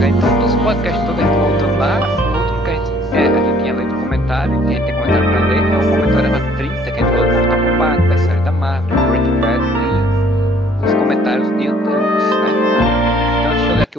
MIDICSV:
0, 0, Header, 1, 6, 480
1, 0, Start_track
1, 0, Key_signature, -2, "major"
1, 0, Tempo, 643087
1, 908, Time_signature, 6, 3, 24, 8
1, 10329, End_track
2, 0, Start_track
2, 0, Title_t, "Clean electric guitar"
2, 0, Program_c, 0, 27
2, 1506, Note_on_c, 0, 74, 69
2, 1621, Note_off_c, 0, 74, 0
2, 1630, Note_on_c, 0, 72, 72
2, 1743, Note_off_c, 0, 72, 0
2, 1749, Note_on_c, 0, 70, 65
2, 2318, Note_off_c, 0, 70, 0
2, 7037, Note_on_c, 0, 74, 66
2, 7162, Note_off_c, 0, 74, 0
2, 7162, Note_on_c, 0, 72, 68
2, 7269, Note_off_c, 0, 72, 0
2, 7279, Note_on_c, 0, 70, 69
2, 7963, Note_off_c, 0, 70, 0
2, 9194, Note_on_c, 0, 72, 60
2, 9311, Note_off_c, 0, 72, 0
2, 9311, Note_on_c, 0, 74, 69
2, 9422, Note_off_c, 0, 74, 0
2, 9422, Note_on_c, 0, 72, 57
2, 9652, Note_off_c, 0, 72, 0
2, 10329, End_track
3, 0, Start_track
3, 0, Title_t, "Horn section"
3, 0, Program_c, 1, 61
3, 8847, Note_on_c, 1, 69, 74
3, 8849, Note_on_c, 1, 67, 64
3, 8863, Note_on_c, 1, 75, 88
3, 9294, Note_off_c, 1, 75, 0
3, 9340, Note_on_c, 1, 72, 82
3, 9526, Note_off_c, 1, 69, 0
3, 9527, Note_off_c, 1, 67, 0
3, 9547, Note_off_c, 1, 72, 0
3, 9563, Note_on_c, 1, 62, 73
3, 9569, Note_on_c, 1, 65, 70
3, 9580, Note_on_c, 1, 70, 101
3, 10042, Note_off_c, 1, 70, 0
3, 10059, Note_on_c, 1, 69, 85
3, 10243, Note_off_c, 1, 62, 0
3, 10246, Note_off_c, 1, 65, 0
3, 10269, Note_off_c, 1, 69, 0
3, 10277, Note_on_c, 1, 69, 76
3, 10282, Note_on_c, 1, 65, 74
3, 10293, Note_on_c, 1, 72, 98
3, 10329, Note_off_c, 1, 65, 0
3, 10329, Note_off_c, 1, 69, 0
3, 10329, Note_off_c, 1, 72, 0
3, 10329, End_track
4, 0, Start_track
4, 0, Title_t, "Grand piano"
4, 0, Program_c, 2, 0
4, 0, Control_c, 2, 64, 127
4, 0, Note_on_c, 2, 58, 52
4, 0, Note_on_c, 2, 61, 44
4, 0, Note_on_c, 2, 65, 46
4, 0, Note_on_c, 2, 66, 43
4, 0, Note_on_c, 2, 68, 58
4, 171, Note_off_c, 2, 65, 0
4, 172, Note_on_c, 2, 59, 63
4, 175, Note_on_c, 2, 62, 53
4, 177, Note_off_c, 2, 68, 0
4, 182, Note_on_c, 2, 65, 56
4, 184, Note_off_c, 2, 58, 0
4, 185, Note_on_c, 2, 46, 54
4, 186, Note_off_c, 2, 61, 0
4, 189, Note_on_c, 2, 68, 53
4, 194, Note_off_c, 2, 66, 0
4, 196, Note_on_c, 2, 70, 66
4, 200, Control_c, 2, 64, 0
4, 348, Control_c, 2, 64, 127
4, 428, Note_on_c, 2, 82, 50
4, 651, Note_off_c, 2, 82, 0
4, 667, Note_on_c, 2, 77, 55
4, 872, Note_off_c, 2, 62, 0
4, 876, Note_off_c, 2, 46, 0
4, 883, Note_on_c, 2, 62, 62
4, 891, Note_off_c, 2, 77, 0
4, 895, Note_off_c, 2, 65, 0
4, 895, Note_on_c, 2, 63, 56
4, 900, Note_off_c, 2, 59, 0
4, 906, Note_on_c, 2, 43, 61
4, 907, Note_on_c, 2, 65, 57
4, 908, Note_off_c, 2, 68, 0
4, 912, Note_off_c, 2, 70, 0
4, 919, Control_c, 2, 64, 0
4, 921, Note_on_c, 2, 67, 61
4, 933, Note_on_c, 2, 70, 73
4, 1040, Control_c, 2, 64, 127
4, 1597, Note_off_c, 2, 43, 0
4, 2306, Note_off_c, 2, 62, 0
4, 2312, Note_off_c, 2, 63, 0
4, 2318, Note_off_c, 2, 65, 0
4, 2325, Note_off_c, 2, 67, 0
4, 2328, Note_on_c, 2, 60, 65
4, 2331, Note_off_c, 2, 70, 0
4, 2340, Note_on_c, 2, 63, 57
4, 2352, Note_on_c, 2, 65, 54
4, 2358, Control_c, 2, 64, 0
4, 2363, Note_on_c, 2, 67, 56
4, 2376, Note_on_c, 2, 69, 55
4, 2411, Note_off_c, 2, 69, 0
4, 2425, Note_on_c, 2, 70, 69
4, 2491, Control_c, 2, 64, 127
4, 3749, Note_off_c, 2, 60, 0
4, 3755, Note_off_c, 2, 63, 0
4, 3761, Note_off_c, 2, 65, 0
4, 3766, Note_on_c, 2, 60, 50
4, 3767, Note_off_c, 2, 67, 0
4, 3778, Note_on_c, 2, 63, 46
4, 3789, Note_on_c, 2, 65, 45
4, 3795, Control_c, 2, 64, 0
4, 3798, Note_off_c, 2, 70, 0
4, 3802, Note_on_c, 2, 67, 46
4, 3816, Note_on_c, 2, 69, 57
4, 3940, Control_c, 2, 64, 127
4, 5188, Note_off_c, 2, 60, 0
4, 5194, Note_off_c, 2, 63, 0
4, 5200, Note_off_c, 2, 65, 0
4, 5207, Note_off_c, 2, 67, 0
4, 5213, Note_off_c, 2, 69, 0
4, 5214, Note_on_c, 2, 58, 54
4, 5224, Note_on_c, 2, 60, 52
4, 5236, Note_on_c, 2, 46, 53
4, 5238, Control_c, 2, 64, 0
4, 5239, Note_on_c, 2, 62, 47
4, 5248, Note_on_c, 2, 65, 46
4, 5263, Note_on_c, 2, 67, 44
4, 5295, Note_off_c, 2, 67, 0
4, 5314, Note_on_c, 2, 69, 53
4, 5357, Control_c, 2, 64, 127
4, 5922, Note_off_c, 2, 46, 0
4, 6632, Note_off_c, 2, 58, 0
4, 6638, Note_off_c, 2, 60, 0
4, 6645, Note_off_c, 2, 62, 0
4, 6650, Note_off_c, 2, 65, 0
4, 6650, Note_on_c, 2, 58, 64
4, 6663, Note_on_c, 2, 60, 58
4, 6677, Note_on_c, 2, 62, 59
4, 6678, Note_on_c, 2, 48, 64
4, 6679, Control_c, 2, 64, 0
4, 6683, Note_off_c, 2, 69, 0
4, 6688, Note_on_c, 2, 64, 60
4, 6698, Note_on_c, 2, 81, 72
4, 6813, Control_c, 2, 64, 127
4, 7363, Note_off_c, 2, 48, 0
4, 8070, Note_off_c, 2, 58, 0
4, 8076, Note_off_c, 2, 60, 0
4, 8082, Note_on_c, 2, 57, 61
4, 8084, Note_off_c, 2, 62, 0
4, 8089, Note_off_c, 2, 64, 0
4, 8094, Note_off_c, 2, 81, 0
4, 8095, Note_on_c, 2, 60, 57
4, 8108, Note_on_c, 2, 63, 60
4, 8119, Control_c, 2, 64, 0
4, 8119, Note_on_c, 2, 65, 54
4, 8134, Note_on_c, 2, 67, 69
4, 8258, Control_c, 2, 64, 127
4, 9504, Note_off_c, 2, 57, 0
4, 9510, Note_off_c, 2, 60, 0
4, 9517, Note_off_c, 2, 63, 0
4, 9520, Note_on_c, 2, 58, 62
4, 9523, Note_off_c, 2, 65, 0
4, 9529, Note_on_c, 2, 60, 60
4, 9530, Note_off_c, 2, 67, 0
4, 9542, Note_on_c, 2, 61, 46
4, 9543, Note_on_c, 2, 46, 56
4, 9555, Control_c, 2, 64, 0
4, 9557, Note_on_c, 2, 65, 56
4, 9569, Note_on_c, 2, 81, 70
4, 9591, Note_on_c, 2, 62, 60
4, 9593, Note_off_c, 2, 61, 0
4, 9706, Control_c, 2, 64, 127
4, 10233, Note_off_c, 2, 46, 0
4, 10329, Note_off_c, 2, 58, 0
4, 10329, Note_off_c, 2, 60, 0
4, 10329, Note_off_c, 2, 62, 0
4, 10329, Note_off_c, 2, 65, 0
4, 10329, Note_off_c, 2, 81, 0
4, 10329, End_track
5, 0, Start_track
5, 0, Title_t, "Tonewheel organ"
5, 0, Program_c, 3, 16
5, 0, Note_on_c, 3, 54, 43
5, 0, Note_on_c, 3, 56, 43
5, 0, Note_on_c, 3, 58, 47
5, 0, Note_on_c, 3, 65, 61
5, 150, Note_off_c, 3, 54, 0
5, 151, Note_off_c, 3, 65, 0
5, 155, Note_off_c, 3, 56, 0
5, 155, Note_off_c, 3, 58, 0
5, 183, Note_on_c, 3, 50, 44
5, 184, Note_on_c, 3, 59, 46
5, 186, Note_on_c, 3, 56, 40
5, 876, Note_off_c, 3, 50, 0
5, 876, Note_off_c, 3, 59, 0
5, 877, Note_off_c, 3, 56, 0
5, 911, Note_on_c, 3, 53, 44
5, 914, Note_on_c, 3, 55, 44
5, 916, Note_on_c, 3, 74, 45
5, 1599, Note_off_c, 3, 53, 0
5, 1601, Note_off_c, 3, 55, 0
5, 1602, Note_off_c, 3, 74, 0
5, 2350, Note_on_c, 3, 55, 44
5, 2354, Note_on_c, 3, 63, 47
5, 2356, Note_on_c, 3, 58, 39
5, 3038, Note_off_c, 3, 55, 0
5, 3041, Note_off_c, 3, 63, 0
5, 3042, Note_off_c, 3, 58, 0
5, 3308, Note_on_c, 3, 55, 36
5, 3316, Note_on_c, 3, 63, 45
5, 3318, Note_on_c, 3, 58, 34
5, 3524, Note_off_c, 3, 55, 0
5, 3528, Note_off_c, 3, 63, 0
5, 3529, Note_off_c, 3, 58, 0
5, 3536, Note_on_c, 3, 74, 79
5, 3789, Note_off_c, 3, 74, 0
5, 3793, Note_on_c, 3, 67, 61
5, 3795, Note_on_c, 3, 55, 43
5, 3797, Note_on_c, 3, 69, 57
5, 3798, Note_on_c, 3, 75, 88
5, 3799, Note_on_c, 3, 57, 40
5, 3799, Note_on_c, 3, 63, 47
5, 4018, Note_off_c, 3, 75, 0
5, 4027, Note_on_c, 3, 75, 80
5, 4267, Note_on_c, 3, 74, 73
5, 4274, Note_off_c, 3, 75, 0
5, 4480, Note_off_c, 3, 67, 0
5, 4482, Note_off_c, 3, 55, 0
5, 4483, Note_off_c, 3, 57, 0
5, 4483, Note_off_c, 3, 63, 0
5, 4483, Note_off_c, 3, 69, 0
5, 4514, Note_off_c, 3, 74, 0
5, 4519, Note_on_c, 3, 55, 37
5, 4519, Note_on_c, 3, 57, 34
5, 4524, Note_on_c, 3, 72, 76
5, 4525, Note_on_c, 3, 63, 46
5, 4730, Note_off_c, 3, 55, 0
5, 4730, Note_off_c, 3, 57, 0
5, 4733, Note_off_c, 3, 63, 0
5, 4762, Note_on_c, 3, 69, 65
5, 4763, Note_off_c, 3, 72, 0
5, 5000, Note_on_c, 3, 74, 85
5, 5002, Note_off_c, 3, 69, 0
5, 5228, Note_on_c, 3, 58, 47
5, 5228, Note_on_c, 3, 60, 39
5, 5232, Note_on_c, 3, 69, 51
5, 5237, Note_on_c, 3, 62, 48
5, 5239, Note_on_c, 3, 65, 48
5, 5239, Note_on_c, 3, 72, 66
5, 5241, Note_off_c, 3, 74, 0
5, 5918, Note_off_c, 3, 58, 0
5, 5918, Note_off_c, 3, 60, 0
5, 5923, Note_off_c, 3, 62, 0
5, 6160, Note_off_c, 3, 69, 0
5, 6164, Note_off_c, 3, 65, 0
5, 6164, Note_off_c, 3, 72, 0
5, 6647, Note_on_c, 3, 69, 49
5, 6657, Note_on_c, 3, 62, 45
5, 6659, Note_on_c, 3, 58, 41
5, 6659, Note_on_c, 3, 64, 52
5, 7348, Note_off_c, 3, 69, 0
5, 7353, Note_off_c, 3, 62, 0
5, 7354, Note_off_c, 3, 58, 0
5, 7354, Note_off_c, 3, 64, 0
5, 8107, Note_on_c, 3, 55, 47
5, 8110, Note_on_c, 3, 63, 49
5, 8114, Note_on_c, 3, 57, 42
5, 9516, Note_off_c, 3, 55, 0
5, 9517, Note_off_c, 3, 63, 0
5, 9519, Note_off_c, 3, 57, 0
5, 9546, Note_on_c, 3, 74, 57
5, 9546, Note_on_c, 3, 84, 73
5, 9547, Note_on_c, 3, 58, 60
5, 9548, Note_on_c, 3, 81, 56
5, 10329, Note_off_c, 3, 58, 0
5, 10329, Note_off_c, 3, 74, 0
5, 10329, Note_off_c, 3, 81, 0
5, 10329, Note_off_c, 3, 84, 0
5, 10329, End_track
6, 0, Start_track
6, 0, Title_t, "Fingered electric bass"
6, 0, Program_c, 4, 33
6, 0, Note_on_c, 4, 30, 77
6, 164, Note_off_c, 4, 30, 0
6, 193, Note_on_c, 4, 34, 81
6, 881, Note_off_c, 4, 34, 0
6, 909, Note_on_c, 4, 31, 78
6, 1598, Note_off_c, 4, 31, 0
6, 1625, Note_on_c, 4, 34, 79
6, 2350, Note_off_c, 4, 34, 0
6, 2350, Note_on_c, 4, 29, 85
6, 3039, Note_off_c, 4, 29, 0
6, 3070, Note_on_c, 4, 36, 76
6, 3759, Note_off_c, 4, 36, 0
6, 3787, Note_on_c, 4, 29, 75
6, 4477, Note_off_c, 4, 29, 0
6, 4518, Note_on_c, 4, 36, 74
6, 5203, Note_off_c, 4, 36, 0
6, 5230, Note_on_c, 4, 34, 85
6, 5920, Note_off_c, 4, 34, 0
6, 5957, Note_on_c, 4, 41, 79
6, 6643, Note_off_c, 4, 41, 0
6, 6679, Note_on_c, 4, 36, 74
6, 7364, Note_off_c, 4, 36, 0
6, 7399, Note_on_c, 4, 31, 79
6, 8083, Note_off_c, 4, 31, 0
6, 9552, Note_on_c, 4, 34, 89
6, 10237, Note_off_c, 4, 34, 0
6, 10263, Note_on_c, 4, 33, 102
6, 10329, Note_off_c, 4, 33, 0
6, 10329, End_track
0, 0, End_of_file